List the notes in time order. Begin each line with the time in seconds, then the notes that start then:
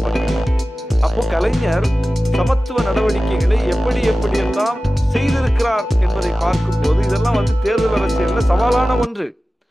Already playing: A1 B4 A5
0.15 C4 E4 G4 B4, tambourine
0.28 snare, closed hi-hat, tambourine
0.46 C4 E4 G4 A4, kick, tambourine
0.59 closed hi-hat, tambourine
0.78 tambourine
0.90 A1, kick, closed hi-hat, tambourine
0.93 tambourine
0.96 tambourine
0.99 tambourine
1.01 tambourine
1.04 tambourine
1.07 tambourine
1.09 tambourine
1.22 closed hi-hat, tambourine
1.41 tambourine
1.53 A1, snare, closed hi-hat, tambourine
1.72 closed hi-hat, tambourine
1.84 C4 E4 G4 B4, kick, closed hi-hat, tambourine
2.04 cross-stick, closed hi-hat, tambourine
2.16 closed hi-hat, tambourine
2.25 closed hi-hat
2.34 C4 E4 G4 B4, tambourine
2.47 kick, closed hi-hat
2.66 tambourine
2.78 A1, snare, closed hi-hat, tambourine
2.96 C4 E4 G4 B4, tambourine
3.09 closed hi-hat, tambourine
3.40 A1, kick, closed hi-hat, tambourine
3.60 tambourine
3.72 closed hi-hat, tambourine
3.91 snare, tambourine
4.03 A1, snare, closed hi-hat, tambourine
4.22 closed hi-hat, tambourine
4.34 C4 E4 G4 B4, closed hi-hat, tambourine
4.54 cross-stick, closed hi-hat, tambourine
4.60 closed hi-hat
4.66 closed hi-hat, tambourine
4.84 G1, tambourine
4.97 kick, closed hi-hat, tambourine
5.15 C4 E4 G4 B4
5.28 snare, closed hi-hat, tambourine
5.46 C4 E4 G4 A4, kick, tambourine
5.59 closed hi-hat, tambourine
5.78 tambourine
5.91 A1 E6, kick, closed hi-hat, tambourine
6.10 tambourine
6.22 closed hi-hat, tambourine
6.41 tambourine
6.53 A1, snare, closed hi-hat, tambourine
6.72 closed hi-hat, tambourine
6.84 C4 E4 G4 B4, kick, closed hi-hat, tambourine
7.03 cross-stick, closed hi-hat, tambourine
7.09 closed hi-hat
7.15 tambourine
7.25 closed hi-hat
7.34 C4 E4 G4 B4, tambourine
7.47 kick, closed hi-hat, tambourine
7.66 tambourine
7.78 A1, snare, closed hi-hat, tambourine
7.96 C4 E4 G4 B4, tambourine
8.09 closed hi-hat, tambourine
8.28 tambourine
8.40 A1, kick, closed hi-hat, tambourine
8.59 tambourine
8.72 closed hi-hat, tambourine
9.03 A1, snare, closed hi-hat, tambourine